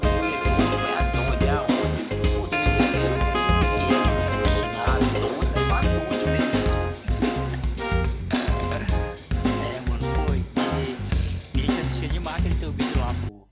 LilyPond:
<<
  \new Staff \with { instrumentName = "Clean electric guitar" } { \time 4/4 \key f \minor \tempo 4 = 108 <ees' aes' c''>8 r16 <ees' aes' c''>16 r16 <ees' aes' c''>8 r8. <ees' aes' c''>8 <ees' aes' c''>8 r16 <ees' aes' c''>16 | <ees' aes' c''>8 r16 <ees' aes' c''>16 r16 <ees' aes' c''>8 r8. <ees' aes' c''>8 <ees' aes' c''>8 r16 <ees' aes' c''>16 | <ees' aes' c''>8 r16 <ees' aes' c''>16 r16 <ees' aes' c''>8 r8. <ees' aes' c''>8 <ees' aes' c''>8 r16 <ees' aes' c''>16 | r1 |
r1 | r1 | }
  \new Staff \with { instrumentName = "Horn section" } { \time 4/4 \key f \minor <aes f' c''>2.~ <aes f' c''>8 r8 | <aes f' c''>1~ | <aes f' c''>2.~ <aes f' c''>8 r8 | <f ees' aes'>8 r16 <aes f' c''>16 <aes f' c''>8 r8 <bes g' bes'>8 r8. <aes f' c''>8 r16 |
<f ees' aes'>8 r16 <aes f' c''>16 <aes f' c''>8 r8 <bes g' bes'>8 r8 <f ees' aes'>8 r8 | r1 | }
  \new Staff \with { instrumentName = "Tenor saxophone" } { \time 4/4 \key f \minor \tuplet 3/2 { ees'8 f'8 f'8 aes'8 aes'8 f'8 f'8 ees'8 ees'8~ } ees'8. r16 | r8 f'8~ \tuplet 3/2 { f'8 ees'8 f'8 } aes'8 f'8 \tuplet 3/2 { aes'8 ees'8 c'8 } | \tuplet 3/2 { ees'8 f'8. r16 } r4 aes'16 f'16 ees'8. ees'8. | r1 |
r1 | r1 | }
  \new Staff \with { instrumentName = "Fingered electric bass" } { \clef bass \time 4/4 \key f \minor f,,16 r8 f,,16 aes,,8 r8 c,16 r16 f,16 r8 ees,16 r16 g,,16 | f,,8 r16 aes,,16 r16 c,8 r8 f,16 r16 f,,16 r16 aes,,16 f,,16 g,,16 | f,,16 r8 f,,16 aes,,8 r8 c,16 r16 f,16 r8 ees,16 r16 g,,16 | f,,8 r16 aes,,16 r16 c,8 r8 f,16 r16 f,,16 r16 aes,,16 f,,16 g,,16 |
f,,16 r8 f,,16 aes,,8 r8 c,16 r16 f,16 r8 ees,16 r16 g,,16 | f,,8 r16 aes,,16 r16 c,8 r8 f,16 r16 f,,16 r16 aes,,16 f,,16 g,,16 | }
  \new DrumStaff \with { instrumentName = "Drums" } \drummode { \time 4/4 <hh bd>8 hh16 <bd sn>16 <hh sn>8 hh16 <hh bd>16 <hh sn>16 bd16 <hho bd>8 <hh sn>16 hh16 <hh sn>8 | <hh bd>8 hh16 <bd sn>16 <hh sn>8 hh16 <hh bd>16 <hh sn>16 bd16 <hho bd>8 <hh sn>16 <hh bd>16 <hh sn>8 | <hh bd>8 hh16 <bd sn>16 <hh sn>8 hh16 <hh bd>16 <hh sn>16 bd16 <hho bd>8 sn8 sn16 sn16 | <hh bd>8 hh16 <bd sn>16 <hh sn>8 hh16 <hh bd>16 <hh sn>16 bd16 <hh bd>8 <hh sn>16 bd16 <hh sn>8 |
<hh bd>8 hh16 <bd sn>16 <hh sn>8 hh16 <hh bd>16 <hh sn>16 bd16 <hh bd>8 <hh sn>8 <hh sn>8 | <hh bd>8 hh16 <bd sn>16 <hh sn>8 hh16 <hh bd>16 <hh sn>16 bd16 <hh bd>8 <hh sn>16 <hh bd>16 <hh sn>8 | }
>>